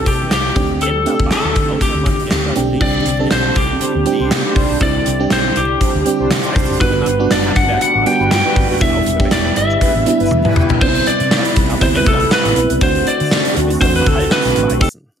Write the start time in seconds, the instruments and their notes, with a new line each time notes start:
Already playing: analog synth pad E3 G3 C4 G4, fm electric piano G3 C4 E4 G4
0.06 fretless electric bass C3, lead electric guitar G4, kick, closed hi-hat
0.30 fretless electric bass C2, lead electric guitar G4, snare, closed hi-hat
0.55 fretless electric bass D2, analog synth pad D3 A3 C4, fm electric piano A3 C4 D4 G4, kick, closed hi-hat
0.81 lead electric guitar A4, closed hi-hat
1.05 fm electric piano A3 C4 D4 G4, closed hi-hat
1.20 fretless electric bass D2, kick
1.31 lead electric guitar A4, snare, closed hi-hat
1.44 fretless electric bass D2
1.56 fretless electric bass D3, kick, closed hi-hat
1.81 lead electric guitar G4, kick, closed hi-hat
1.94 fretless electric bass D2
2.06 fretless electric bass D3, kick, closed hi-hat
2.20 closed hi-hat
2.31 fretless electric bass D2, snare, closed hi-hat
2.56 fretless electric bass B1, fm electric piano A3 C4 D4 G4, closed hi-hat
2.81 fretless electric bass C2, analog synth pad D3 G3 C4 G4, fm electric piano G3 C4 D4 G4, lead electric guitar D5, kick, crash
3.05 fretless electric bass C2, closed hi-hat
3.19 fm electric piano G3 C4 D4 A4
3.31 fretless electric bass B1, lead electric guitar C5, snare, closed hi-hat
3.56 fretless electric bass C2, lead electric guitar G4, kick, closed hi-hat
3.81 analog polysynth G3 D4 C5, closed hi-hat
3.94 fretless electric bass D2
4.05 fm electric piano G3 C4 D4 G4, closed hi-hat
4.19 fretless electric bass C2, analog polysynth G3 D4 C5
4.31 fretless electric bass C3, snare, closed hi-hat
4.45 analog polysynth G3 D4 C5
4.56 fretless electric bass C2, analog polysynth G3 D4 C5, kick, open hi-hat
4.69 fretless electric bass B1
4.80 fretless electric bass C2, fm electric piano G3 C4 D4 E4, lead electric guitar D5, kick, closed hi-hat
5.06 fretless electric bass C2, closed hi-hat
5.19 fm electric piano G3 C4 D4 G4
5.30 fretless electric bass B1, lead electric guitar C5, snare, closed hi-hat
5.56 fretless electric bass C2, lead electric guitar G4, closed hi-hat
5.81 analog polysynth G3 D4 C5, kick, closed hi-hat
5.95 fretless electric bass D2
6.05 fm electric piano G3 C4 D4 G4, closed hi-hat
6.19 fretless electric bass C2, analog polysynth G3 D4 C5
6.31 fretless electric bass C3, snare, closed hi-hat
6.44 analog polysynth G3 D4 C5
6.56 fretless electric bass C2, analog polysynth G3 D4 C5, kick, open hi-hat
6.70 fretless electric bass F#1
6.80 fretless electric bass G1, fm electric piano G3 B3 D4 F#4, analog synth pad B3 D4, lead electric guitar B4, kick, closed hi-hat
7.06 fretless electric bass G1, closed hi-hat
7.19 fm electric piano G3 B3 D4 F#4
7.31 fretless electric bass F#1, lead electric guitar D5, snare, closed hi-hat
7.56 fretless electric bass G1, lead electric guitar F#5, kick, closed hi-hat
7.81 analog polysynth G3 F#4 B4, lead electric guitar F#5, closed hi-hat
7.95 fretless electric bass A1
8.06 fm electric piano G3 B3 D4 F#4, lead electric guitar G5, closed hi-hat
8.20 fretless electric bass G1, analog polysynth G3 F#4 B4
8.31 fretless electric bass G2, lead electric guitar G5, snare, closed hi-hat
8.45 analog polysynth G3 F#4 B4
8.56 fretless electric bass G1, analog polysynth G3 F#4 B4, kick, open hi-hat
8.70 fretless electric bass F#1
8.81 fretless electric bass E1, fm electric piano G3 B3 D4 E4, analog synth pad E4, lead electric guitar E5, kick, closed hi-hat
9.06 fretless electric bass E1, closed hi-hat
9.20 fm electric piano G3 B3 D4 G4, kick
9.31 fretless electric bass E1, lead electric guitar D5, snare, closed hi-hat
9.56 fretless electric bass G1, lead electric guitar E5, closed hi-hat
9.81 analog polysynth G3 E4 B4, kick, closed hi-hat
9.95 fretless electric bass A1
10.06 fm electric piano G3 B3 D4 E4, closed hi-hat
10.20 fretless electric bass G1, analog polysynth G3 E4 B4, closed hi-hat
10.31 fretless electric bass E2, high tom
10.45 analog polysynth G3 E4 B4, mid tom
10.56 fretless electric bass E1, analog polysynth G3 E4 B4, mid tom
10.70 fretless electric bass B1, floor tom
10.81 fretless electric bass C2, analog synth pad C3 G3 E4 B4, fm electric piano G3 B3 C4 D4, lead electric guitar C5, kick, crash
10.88 fm electric piano E4
10.95 closed hi-hat
11.06 lead electric guitar D5, closed hi-hat
11.20 fretless electric bass C3, closed hi-hat
11.31 snare, tambourine
11.45 closed hi-hat
11.56 fretless electric bass C2, kick, closed hi-hat
11.70 closed hi-hat
11.81 fretless electric bass D2, fm electric piano G3 B3 C4 E4, lead electric guitar C5, kick, closed hi-hat
11.95 lead electric guitar B4, closed hi-hat
12.06 fretless electric bass C2, lead electric guitar A4, kick, closed hi-hat
12.20 closed hi-hat
12.31 lead electric guitar B4, snare, tambourine
12.45 fretless electric bass A1, closed hi-hat
12.56 fretless electric bass B1, closed hi-hat
12.70 fretless electric bass C2, closed hi-hat
12.81 analog synth pad D3 A3 C4 F#4, fm electric piano A3 C4 D4 F#4, lead electric guitar C5, kick, closed hi-hat
12.95 closed hi-hat
13.07 lead electric guitar D5, closed hi-hat
13.20 fretless electric bass D3, closed hi-hat
13.31 snare, tambourine
13.45 closed hi-hat
13.56 fretless electric bass D2, closed hi-hat
13.71 closed hi-hat
13.80 fretless electric bass E2, fm electric piano A3 C4 D4 F#4, lead electric guitar C5, kick, closed hi-hat
13.95 lead electric guitar B4, closed hi-hat
14.06 fretless electric bass D2, lead electric guitar A4, kick, closed hi-hat
14.20 closed hi-hat
14.31 lead electric guitar B4, snare, tambourine
14.45 fretless electric bass B1, closed hi-hat
14.56 fretless electric bass A1, closed hi-hat
14.70 fretless electric bass B1, closed hi-hat
14.80 fretless electric bass C2, analog synth pad D#3 G4, fm electric piano A3 C4 D#4 G4, lead electric guitar A4, kick, closed hi-hat